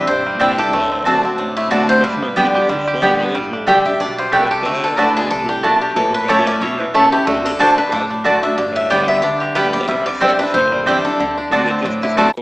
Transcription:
Already playing: five-string banjo C4 G4
0.07 upright bass B1, steel-string acoustic guitar G2 C5, five-string banjo D4
0.26 five-string banjo G3
0.39 upright bass C2, steel-string acoustic guitar E3 G3 D4 E4, mandolin C4 E4 D5 G5, five-string banjo D4
0.58 five-string banjo G4, steel-string acoustic guitar A4
0.73 upright bass D2, steel-string acoustic guitar D3, five-string banjo A3
0.92 five-string banjo C4
1.05 steel-string acoustic guitar D3 A3 C4 F#4, mandolin C4 F#4 D5 A5, five-string banjo D4
1.23 five-string banjo C4, steel-string acoustic guitar C4 F#4
1.38 upright bass A1, steel-string acoustic guitar A2, five-string banjo D4
1.57 five-string banjo A3, steel-string acoustic guitar E4
1.70 steel-string acoustic guitar D3 A3 C4 F#4 A4, mandolin C4 F#4 D5 A5, five-string banjo D4
1.89 five-string banjo D4, steel-string acoustic guitar C5
2.04 upright bass G1, steel-string acoustic guitar G2 B4, five-string banjo G3
2.22 five-string banjo B3
2.36 steel-string acoustic guitar D3 G3 B3 G4, mandolin B3 G4 D5 G5, five-string banjo D4
2.55 five-string banjo G4
2.69 upright bass D2, steel-string acoustic guitar D3, five-string banjo G3
2.87 five-string banjo G4
3.01 steel-string acoustic guitar D3 G3 B3 G4, mandolin B3 G4 D5 G5, five-string banjo B3
3.20 five-string banjo D4
3.35 upright bass G1, steel-string acoustic guitar G2, five-string banjo G3
3.53 five-string banjo D4
3.67 upright bass A1, steel-string acoustic guitar D3 G3 D4 G4, mandolin A3 G4 D5 G5, five-string banjo D4
3.85 steel-string acoustic guitar D4 G4 E5, five-string banjo G4
3.99 upright bass B1, steel-string acoustic guitar B2 D5, five-string banjo D4
4.18 five-string banjo G3, steel-string acoustic guitar C5
4.32 upright bass C2, steel-string acoustic guitar C3 B4, mandolin A3 G4 D5 G5, five-string banjo D4
4.51 five-string banjo G4, steel-string acoustic guitar A4
4.65 upright bass D2, steel-string acoustic guitar D3 F#4, five-string banjo A3
4.84 five-string banjo D4, steel-string acoustic guitar A4
4.97 upright bass D2, steel-string acoustic guitar D3 A3 D4 F#4 B4, mandolin A3 F#4 D5 A5, five-string banjo D4
5.16 five-string banjo D4, steel-string acoustic guitar G#4
5.30 upright bass C2, steel-string acoustic guitar C3 A4, five-string banjo D4
5.49 five-string banjo D4, steel-string acoustic guitar G4
5.63 upright bass B1, steel-string acoustic guitar B2 E4, mandolin A3 F#4 D5 A5, five-string banjo D4
5.81 five-string banjo D4, steel-string acoustic guitar G4
5.96 upright bass A1, steel-string acoustic guitar A2 A4, five-string banjo E3
6.14 steel-string acoustic guitar B4
6.28 steel-string acoustic guitar E3 A3 C#4 E4 C#5, mandolin A3 E4 C#5 A5, five-string banjo G4
6.47 five-string banjo C#4, steel-string acoustic guitar D5
6.61 upright bass E1, steel-string acoustic guitar B2 C#5, five-string banjo E4
6.80 five-string banjo E3, steel-string acoustic guitar B4
6.94 steel-string acoustic guitar C#3 A4, mandolin A3 E4 C#5 A5, five-string banjo A3
7.12 five-string banjo E4, steel-string acoustic guitar G4
7.27 upright bass D2, steel-string acoustic guitar D3 F#4, five-string banjo A3
7.45 five-string banjo D4, steel-string acoustic guitar A4
7.59 steel-string acoustic guitar D3 A3 D4 F#4 C5, mandolin A3 F#4 D5 A5, five-string banjo D4
7.77 five-string banjo D4, steel-string acoustic guitar D4 F#4 B4
7.92 upright bass A1, steel-string acoustic guitar A2 A4, five-string banjo D4
8.10 five-string banjo D4
8.24 steel-string acoustic guitar D3 A3 D4 F#4, mandolin A3 F#4 D5 A5, five-string banjo D4
8.43 five-string banjo D4, steel-string acoustic guitar D4 F#4 E5
8.57 upright bass G1, steel-string acoustic guitar G2 D5, five-string banjo D3
8.76 steel-string acoustic guitar E5
8.90 steel-string acoustic guitar D3 G3 B3 G4 G5, mandolin B3 G4 D5 G5, five-string banjo G4
9.08 five-string banjo B3, steel-string acoustic guitar E5
9.22 upright bass D2, steel-string acoustic guitar D3 D5, five-string banjo D4
9.40 five-string banjo D3, steel-string acoustic guitar G4
9.55 steel-string acoustic guitar D3 G3 B3 G4 B4, five-string banjo G3, mandolin B3 G4 D5 G5
9.73 steel-string acoustic guitar B3 G4 D5, five-string banjo D4
9.88 upright bass C2, steel-string acoustic guitar C3 E5, five-string banjo G3
10.06 five-string banjo D3, steel-string acoustic guitar D5
10.20 steel-string acoustic guitar E3 G3 D4 E4 C5, mandolin C4 E4 D5 G5, five-string banjo C4
10.39 five-string banjo D4, steel-string acoustic guitar D4 E4 B4
10.54 upright bass G1, steel-string acoustic guitar G2 C5, five-string banjo C4
10.72 five-string banjo G3
10.86 steel-string acoustic guitar E3 G3 D4 E4, mandolin C4 E4 D5 G5, five-string banjo G4
11.05 five-string banjo D4, steel-string acoustic guitar D4 E4 A4
11.19 upright bass D2, five-string banjo D3, steel-string acoustic guitar D3
11.37 five-string banjo D4
11.51 steel-string acoustic guitar D3 A3 C4 F#4, mandolin C4 F#4 D5 A5, five-string banjo D4
11.70 five-string banjo C4
11.84 upright bass A1, steel-string acoustic guitar A2, five-string banjo D4
12.03 five-string banjo D3, steel-string acoustic guitar E4
12.17 steel-string acoustic guitar D3 A3 C4 F#4 A4, five-string banjo A3, mandolin C4 F#4 D5 A5

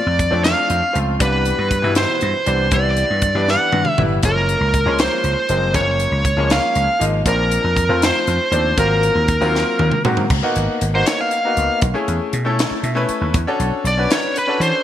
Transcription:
Already playing: grand piano F3 A3 C4 F4, lead electric guitar D5
0.07 slap bass F2
0.19 kick, closed hi-hat
0.31 slap bass F2, grand piano F3 A3 C4 D4
0.44 lead electric guitar F5, snare, closed hi-hat
0.70 slap bass F2, closed hi-hat
0.93 slap bass C#2, grand piano F3 A3 C4 F4, closed hi-hat
1.19 slap bass C2, grand piano E3 G3 B3 D4, lead electric guitar B4, kick, closed hi-hat
1.45 closed hi-hat
1.59 slap bass G2
1.71 kick, closed hi-hat
1.82 slap bass G2, grand piano B2 E3 G3 E4
1.95 lead electric guitar C5, snare, closed hi-hat
2.21 slap bass G2, closed hi-hat
2.46 slap bass C2, grand piano E3 G3 B3 D4, closed hi-hat
2.71 slap bass C2, grand piano E3 G3 B3 E4, lead electric guitar D5, kick, closed hi-hat
2.97 closed hi-hat
3.11 slap bass G2
3.22 kick, closed hi-hat
3.35 slap bass G2, grand piano E3 G3 B3 D4
3.48 lead electric guitar F#5, snare
3.72 slap bass G2, high tom
3.85 mid tom
3.90 lead electric guitar E5
3.98 slap bass G1, grand piano E3 G3 B3 E4, mid tom
4.23 slap bass F#1, grand piano F3 G#3 A#3 C#4, lead electric guitar A#4, kick, closed hi-hat
4.49 closed hi-hat
4.61 slap bass C#2
4.74 kick, closed hi-hat
4.86 slap bass C#2, grand piano F3 G#3 A#3 C#4
4.99 lead electric guitar C5, snare, closed hi-hat
5.24 slap bass C#2, closed hi-hat
5.49 slap bass F#1, grand piano F3 G#3 A#3 C4, closed hi-hat
5.73 slap bass F#1, grand piano F3 G#3 A#3 C#4, lead electric guitar C#5, kick, closed hi-hat
6.00 closed hi-hat
6.12 slap bass C#2
6.25 kick, closed hi-hat
6.37 slap bass C#2, grand piano F3 G#3 A#3 C#4
6.50 lead electric guitar F5, snare, closed hi-hat
6.75 slap bass C#2, closed hi-hat
6.99 slap bass G#1, grand piano F3 G#3 A#3 D#4, closed hi-hat
7.26 slap bass A#1, grand piano F3 A#3 C4 D4, lead electric guitar A#4, kick, closed hi-hat
7.51 closed hi-hat
7.64 slap bass F2
7.76 kick, closed hi-hat
7.89 slap bass F2, grand piano F3 A3 C4 F4
8.02 lead electric guitar C5, snare, closed hi-hat
8.27 slap bass F2, closed hi-hat
8.51 slap bass D#2, grand piano F3 A3 C4 D4, closed hi-hat
8.77 slap bass G#1, grand piano F#3 A#3 C4 F4, lead electric guitar A#4, kick, closed hi-hat
9.03 closed hi-hat
9.15 slap bass D#2
9.28 kick, closed hi-hat
9.41 slap bass D#2, grand piano F#3 A#3 C4 F4
9.55 snare
9.79 slap bass D#2, high tom
9.91 mid tom
10.05 slap bass G#2, grand piano F#3 A#3 C4 F#4, mid tom
10.17 floor tom
10.30 slap bass C#2, kick, crash
10.43 grand piano A#3 B3 D#4 F#4
10.56 slap bass G#1, closed hi-hat
10.68 muted slap bass stroke
10.81 slap bass G#1, closed hi-hat
10.94 grand piano A#3 B3 D#4 F#4, lead electric guitar C5
11.06 lead electric guitar C#5, snare, closed hi-hat
11.21 lead electric guitar F5
11.31 closed hi-hat
11.45 grand piano A#3 B3 D#4 F#4
11.57 slap bass C#2, closed hi-hat
11.81 slap bass B1, kick, closed hi-hat
11.94 grand piano A3 C#4 E4 G#4
12.08 slap bass E2, closed hi-hat
12.33 slap bass B2, closed hi-hat
12.45 grand piano A3 C#4 E4 A4
12.59 snare, closed hi-hat
12.71 muted slap bass stroke
12.83 slap bass B2, grand piano E5, closed hi-hat
12.95 grand piano A3 C#4 E4 B4
13.09 muted slap bass stroke, closed hi-hat
13.21 slap bass D#2
13.34 slap bass E2, kick, closed hi-hat
13.47 grand piano C#4 D4 F#4 A4
13.60 slap bass B1, closed hi-hat
13.72 muted slap bass stroke
13.84 slap bass B1, lead electric guitar D5, closed hi-hat
13.97 grand piano C#4 D4 F#4 B4
14.10 lead electric guitar C#5, snare, closed hi-hat
14.36 lead electric guitar B4, closed hi-hat
14.47 grand piano C#4 D4 F#4 A4
14.60 slap bass E3, lead electric guitar C5, closed hi-hat

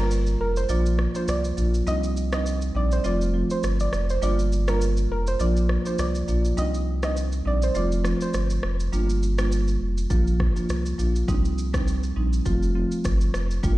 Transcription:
Already playing: sub bass G1, marimba G3 A#3 D4 F4
0.11 shaker
0.26 shaker
0.40 sub bass F1, synth pluck A#4
0.56 synth pluck C5, shaker
0.69 sub bass A#1, marimba F3 A#3 D4 F4, synth pluck D5, shaker
0.86 shaker
0.99 cross-stick
1.15 marimba F3 A#3 D4 F4, synth pluck C5, shaker
1.28 sub bass C2, synth pluck D5, cross-stick, shaker
1.44 shaker
1.57 sub bass A#1, marimba F3 A#3 D4 F4, shaker
1.74 shaker
1.87 sub bass C2, marimba G3 C4 D4 D#4, synth pluck D#5, shaker
2.03 shaker
2.17 shaker
2.32 marimba G3 C4 D4 D#4, synth pluck D#5, cross-stick, shaker
2.46 shaker
2.62 shaker
2.75 sub bass A#1, marimba G3 C4 D4 D#4, synth pluck D5
2.91 synth pluck C5, shaker
3.04 sub bass F1, marimba F3 A3 C4 F4, synth pluck D5, shaker
3.21 shaker
3.33 marimba F3 A3 C4 F4
3.50 synth pluck C5, shaker
3.63 sub bass G1, cross-stick, shaker
3.80 synth pluck D5, shaker
3.93 sub bass F1, cross-stick, shaker
4.09 synth pluck C5, shaker
4.22 sub bass G1, marimba G3 A#3 D4 F4, synth pluck D5, shaker
4.39 shaker
4.52 shaker
4.67 marimba G3 A#3 D4 F4, synth pluck A#4, cross-stick, shaker
4.81 shaker
4.97 shaker
5.11 sub bass F1, synth pluck A#4
5.27 synth pluck C5, shaker
5.40 sub bass A#1, marimba F3 A#3 D4 F4, synth pluck D5, shaker
5.57 shaker
5.69 cross-stick
5.85 marimba F3 A#3 D4 F4, synth pluck C5, shaker
5.99 sub bass C2, synth pluck D5, cross-stick, shaker
6.15 shaker
6.28 sub bass A#1, marimba F3 A#3 D4 F4, shaker
6.45 shaker
6.57 sub bass C2, marimba G3 C4 D4 D#4, synth pluck D#5, shaker
6.74 shaker
7.03 marimba G3 C4 D4 D#4, synth pluck D#5, cross-stick, shaker
7.17 shaker
7.32 shaker
7.45 sub bass A#1, marimba G3 C4 D4 D#4, synth pluck D5
7.62 synth pluck C5, shaker
7.75 sub bass F1, marimba F3 A3 C4 F4, synth pluck D5, shaker
7.92 shaker
8.04 marimba F3 A3 C4 F4, cross-stick, shaker
8.21 synth pluck C5, shaker
8.34 sub bass G1, cross-stick, shaker
8.50 shaker
8.63 sub bass F1, cross-stick
8.80 shaker
8.92 sub bass G1, marimba G3 A#3 D4 F4, shaker
9.10 shaker
9.23 shaker
9.38 marimba G3 A#3 D4 F4, cross-stick, shaker
9.52 shaker
9.68 shaker
9.81 sub bass F1
9.98 shaker
10.10 sub bass A#1, marimba F3 A#3 D4 F4, kick, shaker
10.27 shaker
10.40 kick, cross-stick
10.56 marimba F3 A#3 D4 F4, shaker
10.69 sub bass C2, cross-stick, shaker
10.86 shaker
10.98 sub bass A#1, marimba F3 A#3 D4 F4, shaker
11.16 shaker
11.28 sub bass C2, marimba G3 C4 D4 D#4, kick, shaker
11.45 shaker
11.58 shaker
11.74 marimba G3 C4 D4 D#4, kick, cross-stick, shaker
11.87 shaker
12.03 shaker
12.16 sub bass A#1, marimba G3 C4 D4 D#4
12.33 shaker
12.46 sub bass F1, marimba F3 A3 C4 F4, kick, shaker
12.63 shaker
12.75 marimba F3 A3 C4 F4
12.91 shaker
13.05 sub bass G1, kick, cross-stick, shaker
13.21 shaker
13.34 sub bass F1, cross-stick, shaker
13.51 shaker
13.63 sub bass G1, marimba G3 A#3 D4 F4, kick, shaker

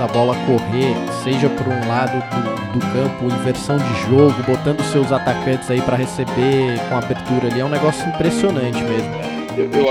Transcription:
0.08 steel-string acoustic guitar A#2, five-string banjo G#3, mandolin C#5
0.14 five-string banjo A#3
0.22 five-string banjo C#4, mandolin C5
0.32 steel-string acoustic guitar F3 A#3 C#4 F4, mandolin C#4 F4 A#4 C#5 A#5, five-string banjo G#4
0.46 five-string banjo A#3, mandolin G#4
0.57 steel-string acoustic guitar F2, five-string banjo F4, mandolin A#4
0.72 five-string banjo G#4
0.81 steel-string acoustic guitar F3 A#3 C#4 F4, mandolin C#4 F4 C#5 A#5, five-string banjo C#4
0.96 steel-string acoustic guitar C#4 F4, five-string banjo F4, mandolin D#5
1.07 steel-string acoustic guitar A#2, five-string banjo A#3, mandolin C#5
1.21 five-string banjo C#4, mandolin C5
1.31 steel-string acoustic guitar F3 A#3 C#4 F4, mandolin C#4 F4 C#5 D#5 A#5, five-string banjo G#4
1.46 five-string banjo A#3, steel-string acoustic guitar C#4 F4, mandolin E5
1.57 steel-string acoustic guitar G#2, five-string banjo F4, mandolin F5
1.70 five-string banjo G#4, mandolin G5
1.81 steel-string acoustic guitar A#2, five-string banjo C#4, mandolin C#4 F4 C#5 G#5 A#5
1.95 five-string banjo F4, mandolin F#5
2.07 steel-string acoustic guitar C3, five-string banjo C4, mandolin G5
2.20 five-string banjo C4, mandolin F5
2.31 steel-string acoustic guitar E3 G3 C4 E4, mandolin C4 E4 C5 E5 G5, five-string banjo E4
2.45 five-string banjo C4, steel-string acoustic guitar C4 E4, mandolin C#5
2.56 steel-string acoustic guitar G2, five-string banjo E4, mandolin C5
2.70 five-string banjo E4
2.80 steel-string acoustic guitar E3 G3 C4 E4, mandolin C4 E4 C5 G5, five-string banjo C4
2.94 five-string banjo E4
3.05 steel-string acoustic guitar C3, five-string banjo C4
3.19 five-string banjo C4
3.29 steel-string acoustic guitar E3 G3 C4 E4, mandolin C4 E4 C5 G5, five-string banjo E4
3.43 five-string banjo C4, steel-string acoustic guitar C4 E4
3.55 steel-string acoustic guitar G2, five-string banjo C4
3.69 five-string banjo E4, mandolin F5
3.78 steel-string acoustic guitar E3 G3 C4 E4, mandolin C4 E4 C5 E5 G5, five-string banjo C4
3.93 five-string banjo C4, steel-string acoustic guitar C4 E4, mandolin C#5
4.03 steel-string acoustic guitar G#2, five-string banjo G#3, mandolin C5
4.18 five-string banjo C4, mandolin C#5
4.28 steel-string acoustic guitar G#3 C4 D#4 G#4, mandolin C4 G#4 D#5 G#5, five-string banjo D#4
4.43 five-string banjo G#4, mandolin E5
4.54 steel-string acoustic guitar D#3, five-string banjo C4, mandolin D#5
4.67 five-string banjo D#4, mandolin G#4
4.78 steel-string acoustic guitar G#3 C4 D#4 G#4, mandolin C4 G#4 C5 D#5 G#5, five-string banjo G#4
4.92 five-string banjo G#3, mandolin D#5
5.03 steel-string acoustic guitar F2, five-string banjo G#3, mandolin F5
5.17 five-string banjo F4, mandolin G#5
5.27 steel-string acoustic guitar F3 G#3 C4 F4, mandolin C4 F4 C5 G5 G#5, five-string banjo G#4
5.41 steel-string acoustic guitar C4 F4, five-string banjo F4, mandolin G#5
5.53 steel-string acoustic guitar C3, five-string banjo C4
5.68 five-string banjo G#4
5.77 steel-string acoustic guitar F3 G#3 C4 F4, mandolin C4 F4 C5 G#5, five-string banjo F4
5.93 five-string banjo G#3
6.03 steel-string acoustic guitar F2, five-string banjo G#3
6.17 five-string banjo C4
6.27 steel-string acoustic guitar F3 G#3 C4 G4, mandolin G#3 F4 C5 F5 A#5, five-string banjo F4
6.41 steel-string acoustic guitar C4 G4, five-string banjo G#4, mandolin G5
6.52 steel-string acoustic guitar C3, five-string banjo C4, mandolin G#5
6.61 mandolin A#5
6.67 five-string banjo F4, mandolin G#5
6.76 steel-string acoustic guitar F3 G#3 C4 G4, mandolin G#3 F4 C5 F5 G5
6.91 five-string banjo C4, mandolin F5
7.02 steel-string acoustic guitar F2, five-string banjo F4, mandolin D#5
7.16 five-string banjo C4, mandolin G#4
7.25 steel-string acoustic guitar F3 G#3 C4 G4, five-string banjo F3, mandolin G#3 F4 C5 F5
7.41 five-string banjo G#3
7.50 steel-string acoustic guitar C3, five-string banjo G#4, mandolin G#5
7.65 five-string banjo C4, mandolin C5
7.75 steel-string acoustic guitar F3 G#3 C4 G4, mandolin G#3 F4 C5 F5, five-string banjo G#4
7.88 five-string banjo C4, steel-string acoustic guitar C4 G4, mandolin G#5
7.99 steel-string acoustic guitar D#3, five-string banjo A#3, mandolin G5
8.14 five-string banjo D#4, mandolin D#5
8.24 steel-string acoustic guitar D#3 A#3 D#4 G4, mandolin A#3 G4 A#4 D#5 G5, five-string banjo D#4
8.38 five-string banjo D#4, steel-string acoustic guitar D#4 G4, mandolin G4
8.49 steel-string acoustic guitar A#2, five-string banjo D#4, mandolin G4
8.63 five-string banjo D#4, mandolin G#4
8.73 steel-string acoustic guitar D#3 A#3 D#4 G4, mandolin A#3 G4 A#4 D#5 G5, five-string banjo D#4
8.87 five-string banjo D#4, steel-string acoustic guitar D#4 G4, mandolin B4
8.98 steel-string acoustic guitar D#3, five-string banjo A#3, mandolin A#4
9.12 five-string banjo D#4, mandolin B4
9.22 steel-string acoustic guitar D#3 A#3 D#4 G4, mandolin A#3 G4 C5 D#5 G5, five-string banjo D#4
9.36 five-string banjo D#4, steel-string acoustic guitar D#4 G4, mandolin D#5
9.48 steel-string acoustic guitar A#2, five-string banjo D#4
9.62 five-string banjo D#4
9.72 steel-string acoustic guitar D#3 A#3 D#4 G4, mandolin A#3 G4 D#5 G5, five-string banjo A#3

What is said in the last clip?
a bola correr, seja por um lado do, do campo, inversão de jogo, botando seus atacantes aí pra receber com abertura ali, é um negócio impressionante mesmo. Eu, eu